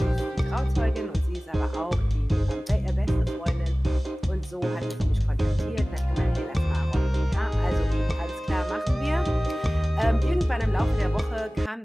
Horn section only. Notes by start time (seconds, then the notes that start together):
Already playing: D#3 C4 G4
5.78 C3 G3 F4
7.33 C3 G#3 D#4
8.87 D#3 C4 G4
10.41 D#3 C4 G#4